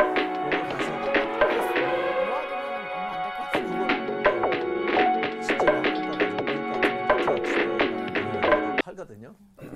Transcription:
0.00 0.70 B1 loud
0.00 8.81 F#3 medium
0.00 8.81 C#4 medium
0.00 1.24 E4 loud
0.00 1.59 F#4 loud
0.00 0.60 A4 medium
0.00 1.06 C#5 loud
0.00 8.81 F#5 medium
0.00 riser medium
0.17 snare medium
0.35 closed hi-hat medium
0.49 3.54 G#4 medium
0.49 snare medium
0.70 1.41 F#1 loud
0.70 kick loud
0.70 closed hi-hat medium
0.80 snare medium
0.88 closed hi-hat soft
1.06 1.22 C#5 loud
1.06 closed hi-hat medium
1.16 snare medium
1.24 1.58 E4 loud
1.24 kick medium
1.24 closed hi-hat soft
1.41 1.58 C#2 medium
1.41 snare loud
1.41 closed hi-hat medium
1.51 snare soft
1.59 2.11 C#2 loud
1.59 1.76 F#4 medium
1.77 snare medium
1.77 closed hi-hat medium
3.54 4.25 F#1 loud
3.54 4.06 F#4 medium
3.54 kick loud
3.54 snare medium
3.54 closed hi-hat medium
3.54 impact medium
3.72 closed hi-hat soft
3.85 8.81 A3 medium
3.90 snare medium
3.90 closed hi-hat medium
4.08 4.60 G#4 medium
4.08 closed hi-hat soft
4.26 4.42 C#2 medium
4.26 snare loud
4.26 snare medium
4.26 closed hi-hat medium
4.43 4.96 C#2 loud
4.53 kick loud
4.53 snare medium
4.61 5.13 F#4 medium
4.61 closed hi-hat medium
4.89 snare soft
4.94 5.58 F#1 loud
4.94 5.03 F#5 medium
4.94 snare medium
4.94 closed hi-hat medium
5.00 snare medium
5.06 5.11 F#5 medium
5.14 5.31 A4 medium
5.14 closed hi-hat soft
5.24 kick loud
5.24 snare medium
5.32 closed hi-hat medium
5.50 snare medium
5.50 closed hi-hat soft
5.60 6.38 B1 medium
5.67 6.19 F#4 medium
5.67 snare loud
5.67 closed hi-hat medium
5.85 snare medium
5.95 tambourine medium
6.03 closed hi-hat medium
6.13 tambourine medium
6.21 6.73 G#4 medium
6.21 snare medium
6.39 7.09 F#1 loud
6.39 kick loud
6.39 closed hi-hat medium
6.48 snare medium
6.56 closed hi-hat soft
6.74 7.26 F#4 medium
6.74 closed hi-hat medium
6.84 snare medium
6.88 closed hi-hat soft
7.10 7.26 C#2 medium
7.10 snare loud
7.10 closed hi-hat medium
7.19 snare medium
7.27 7.80 C#2 loud
7.27 7.44 A4 medium
7.37 kick loud
7.45 snare soft
7.45 closed hi-hat medium
7.48 snare soft
7.51 snare soft
7.55 snare soft
7.57 snare soft
7.60 snare soft
7.81 8.42 F#1 loud
7.81 8.32 F#4 medium
7.81 snare medium
7.81 closed hi-hat medium
7.98 closed hi-hat soft
8.08 kick loud
8.16 snare medium
8.16 closed hi-hat medium
8.34 8.81 G#4 medium
8.34 closed hi-hat soft
8.43 8.71 B1 medium
8.43 snare medium
8.48 snare soft
8.52 snare loud
8.52 closed hi-hat medium
8.69 8.81 G#1 medium

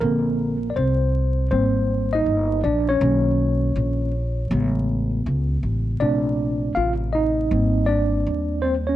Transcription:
0.00 0.72 A#1 medium
0.00 0.56 D3 medium
0.00 0.68 A#3 medium
0.00 0.56 C4 medium
0.00 0.56 A4 soft
0.00 0.73 A#4 medium
0.70 0.76 D5 medium
0.76 1.48 C2 medium
0.76 1.48 C4 medium
0.76 1.47 C5 medium
1.51 2.22 G#1 medium
1.51 2.60 G3 soft
1.51 2.60 A#3 soft
1.51 2.10 C4 medium
1.51 2.15 C5 medium
2.13 2.61 D#4 medium
2.13 2.60 D#5 loud
2.26 2.62 G1 medium
2.64 2.99 A#1 medium
2.64 2.88 D4 medium
2.64 2.89 D5 medium
2.89 3.02 C#4 medium
2.89 5.10 C#5 medium
3.01 3.72 B1 loud
3.01 4.10 D#3 medium
3.01 4.11 A#3 soft
3.01 4.11 C#4 medium
3.76 4.47 A#1 loud
4.51 5.22 A1 loud
4.51 5.97 C#3 medium
4.51 5.97 G#3 soft
4.51 5.98 B3 medium
5.26 5.62 C#2 medium
5.63 5.99 A1 medium
6.00 6.72 A#1 medium
6.00 7.47 C3 soft
6.00 7.48 A3 medium
6.00 7.48 C4 medium
6.00 6.73 D4 medium
6.00 6.72 D5 loud
6.75 7.47 A1 medium
6.75 6.94 F4 medium
6.75 6.92 F5 loud
7.13 7.85 D#4 medium
7.13 7.84 D#5 medium
7.51 8.22 G#1 medium
7.51 8.96 G3 soft
7.51 8.96 A#3 soft
7.51 8.62 C4 medium
7.86 8.60 D4 medium
7.86 8.65 D5 medium
8.27 8.96 D#2 medium
8.62 8.75 C4 medium
8.62 8.73 C5 medium
8.87 8.96 C#4 medium
8.87 8.96 C#5 medium

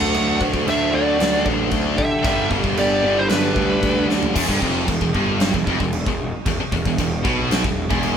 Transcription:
0.00 0.13 D2 medium
0.00 0.65 D3 medium
0.00 0.66 F#3 medium
0.00 0.66 A3 medium
0.00 0.70 D4 loud
0.00 0.37 A4 medium
0.00 0.39 F#5 medium
0.14 0.39 D2 loud
0.14 crash medium
0.40 0.65 D2 medium
0.40 kick loud
0.54 kick medium
0.66 0.92 D2 medium
0.66 1.97 D3 medium
0.66 1.97 F#3 medium
0.66 1.98 A3 medium
0.66 0.91 A4 medium
0.66 0.95 E5 loud
0.66 crash medium
0.70 1.99 D4 medium
0.92 1.18 D2 loud
0.92 1.42 F#4 medium
0.92 1.43 D5 loud
1.19 1.44 D2 loud
1.19 snare loud
1.19 crash medium
1.46 1.71 A1 medium
1.46 kick medium
1.71 1.96 D2 medium
1.71 kick medium
1.71 crash medium
1.97 2.23 D3 medium
1.97 2.47 G4 medium
1.97 2.47 E5 loud
1.97 kick medium
2.22 2.49 G1 loud
2.22 3.01 G2 medium
2.22 3.01 D3 loud
2.22 3.02 G3 medium
2.22 3.02 B3 loud
2.22 3.00 D4 medium
2.22 kick loud
2.22 crash medium
2.51 2.76 G1 medium
2.51 kick medium
2.64 kick medium
2.77 3.02 G1 loud
2.77 3.14 G4 loud
2.77 3.19 D5 loud
2.77 crash medium
3.02 3.28 G1 medium
3.02 4.34 G2 medium
3.02 4.35 D3 medium
3.02 4.34 G3 medium
3.02 4.34 B3 medium
3.02 4.33 D4 medium
3.15 3.28 E4 medium
3.15 3.29 C5 medium
3.29 3.55 G1 loud
3.29 4.06 D4 medium
3.29 4.05 B4 medium
3.29 snare loud
3.29 crash medium
3.56 3.81 D2 medium
3.56 kick medium
3.83 4.08 D2 medium
3.83 kick medium
3.83 crash medium
4.08 4.34 D2 medium
4.08 snare medium
4.23 floor tom loud
4.34 4.48 E1 loud
4.34 4.47 E2 loud
4.34 kick loud
4.34 crash loud
4.34 china medium
4.48 4.61 G1 medium
4.48 4.60 G2 loud
4.48 kick medium
4.61 4.86 F1 medium
4.61 4.86 F2 loud
4.61 kick medium
4.87 5.00 E1 medium
4.87 4.99 E2 medium
4.87 kick loud
4.87 china medium
5.00 5.13 E1 medium
5.00 5.13 E2 medium
5.00 kick medium
5.14 5.51 G1 loud
5.14 5.53 G2 loud
5.14 kick medium
5.40 snare loud
5.40 china medium
5.54 5.66 E1 medium
5.54 5.66 E2 medium
5.54 kick medium
5.67 5.79 F1 medium
5.67 5.79 F2 loud
5.67 kick medium
5.80 6.05 E1 medium
5.80 6.02 E2 medium
5.80 kick medium
5.93 china medium
6.06 6.31 E1 medium
6.06 6.28 E2 medium
6.06 kick medium
6.46 6.58 E1 medium
6.46 6.59 E2 medium
6.46 kick loud
6.46 china medium
6.60 muted picked electric bass stroke soft
6.60 muted distorted electric guitar stroke medium
6.60 muted overdriven electric guitar stroke medium
6.72 6.84 E1 medium
6.72 6.84 E2 medium
6.72 kick loud
6.85 6.98 E1 medium
6.85 6.97 E2 medium
6.85 kick medium
6.98 7.23 E1 medium
6.98 7.20 E2 medium
6.98 kick loud
6.98 china medium
7.24 7.62 B1 loud
7.24 7.63 B2 loud
7.24 kick loud
7.51 snare loud
7.51 china medium
7.63 7.89 E1 medium
7.63 7.85 E2 medium
7.63 kick medium
7.90 8.15 E1 medium
7.90 8.15 E2 loud
7.90 kick loud
8.03 china medium

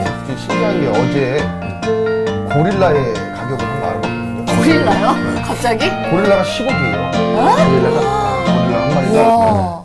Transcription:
0.00 0.29 F4 medium
0.06 0.98 A#1 medium
0.06 0.90 A#2 medium
0.06 0.49 D5 loud
0.29 0.72 D4 medium
0.49 0.92 F3 medium
0.49 0.92 A#3 loud
0.49 0.93 D4 medium
0.49 0.93 F4 medium
0.49 0.95 C5 loud
0.73 1.16 D4 medium
0.93 1.16 F3 medium
0.93 1.17 A#3 medium
0.93 1.17 D4 medium
0.93 1.16 F4 medium
0.93 1.40 A#4 medium
1.17 1.78 D4 medium
1.17 1.38 D4 medium
1.17 1.37 F4 medium
1.38 2.23 F2 medium
1.38 1.69 F2 medium
1.38 1.80 D5 medium
1.62 2.23 A#3 medium
1.82 2.20 A1 medium
1.82 2.25 A3 medium
1.82 2.71 F4 medium
2.06 2.67 A#4 medium
2.26 2.64 G1 medium
2.26 2.69 G2 medium
2.26 2.50 D5 medium
2.50 2.70 F5 loud
2.71 3.02 F1 loud
2.71 3.15 F2 medium
2.71 3.15 F4 medium
2.95 3.14 C5 medium
3.15 3.53 G1 medium
3.15 3.57 G2 medium
3.15 3.38 F4 medium
3.39 3.59 F4 medium
3.59 3.97 A1 medium
3.59 4.01 A2 medium
3.59 4.48 F4 medium
3.83 5.23 F3 medium
4.03 4.96 A#1 loud
4.03 4.88 A#2 medium
4.03 4.67 A#3 medium
4.47 4.90 F3 loud
4.47 4.90 A#3 loud
4.47 4.90 D4 loud
4.47 4.91 F4 medium
4.47 4.91 F4 loud
4.71 4.92 A#4 medium
4.91 5.34 F3 medium
4.91 5.34 A#3 medium
4.91 5.34 D4 medium
4.91 5.35 F4 medium
4.91 5.13 D5 loud
5.16 5.36 A#4 medium
5.36 6.29 A#1 medium
5.36 6.21 A#2 medium
5.36 5.99 A#3 medium
5.60 6.21 D4 medium
5.80 6.23 A2 medium
5.80 6.23 A#4 medium
5.80 6.05 D#5 medium
6.04 6.47 A#3 medium
6.04 6.26 C#5 medium
6.24 6.67 G2 medium
6.24 6.69 A#4 medium
6.24 6.50 D5 medium
6.48 6.68 A#3 soft
6.48 6.71 D#5 medium
6.68 7.62 F1 medium
6.68 7.54 F2 medium
6.68 7.36 C4 medium
6.68 6.95 F5 medium
6.93 7.13 F4 medium
6.93 7.15 D#5 medium
7.12 7.36 F3 medium
7.12 7.36 A3 loud
7.12 7.36 C4 medium
7.12 7.57 F4 medium
7.12 7.35 F4 loud
7.12 7.36 D5 medium
7.36 7.81 C4 medium
7.36 7.57 C4 medium
7.36 7.57 F4 medium
7.36 7.59 B4 medium
7.57 8.00 F3 medium
7.57 8.00 A3 medium
7.57 8.00 C4 medium
7.57 8.01 F4 medium
7.57 7.81 C5 medium
7.81 8.25 C4 soft
7.81 8.04 A#4 medium
8.02 8.95 C2 medium
8.02 8.87 C3 medium
8.02 8.46 F4 medium
8.02 8.25 A4 medium
8.25 8.87 C4 medium
8.25 8.48 C5 medium
8.45 8.69 F3 medium
8.45 8.69 A3 medium
8.45 8.69 C4 loud
8.45 8.70 F4 medium
8.45 8.68 F4 loud
8.45 8.69 D#5 loud
8.69 8.90 C4 soft
8.69 8.89 F4 medium
8.69 8.91 F4 medium
8.69 8.92 D5 medium
8.90 9.13 F3 medium
8.90 9.13 A3 medium
8.90 9.14 C4 medium
8.90 9.30 F4 medium
8.90 9.12 F4 medium
8.90 9.14 C5 medium
9.13 9.30 C4 medium
9.13 9.30 F4 medium
9.13 9.30 A4 loud

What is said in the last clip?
시- 신기한 게 어제 고릴라의 가격을 한번 알아봤거든요. 고릴라요? 갑자기? 고릴라가 10억이에요. 고릴라가 고릴라 한 마리가 우와.